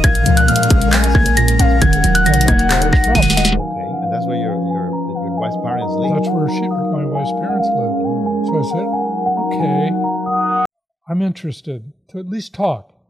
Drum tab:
HH |x--x--x--x--x-x-x-x--x--x--x-----x--x--x--x-----|x--x--x--x--x-x-x-x--x--x--x-----x--x-x-x-x-----|------------------------------------------------|------------------------------------------------|
CP |------------------------x-----------------------|------------------------x-----------------------|------------------------------------------------|------------------------------------------------|
SD |------------------------------------------------|------------------------------------o-o-o-o-o-o-|------------------------------------------------|------------------------------------------------|
BD |o-----------------o-----------o-----------------|o-----------------o-----------o-----o-----------|------------------------------------------------|------------------------------------------------|

HH |------------------------------------------------|------------------------------------------------|
CP |------------------------------------------------|------------------------------------------------|
SD |------------------------------------------------|------------------------------------------------|
BD |------------------------------------------------|------------------------------------------------|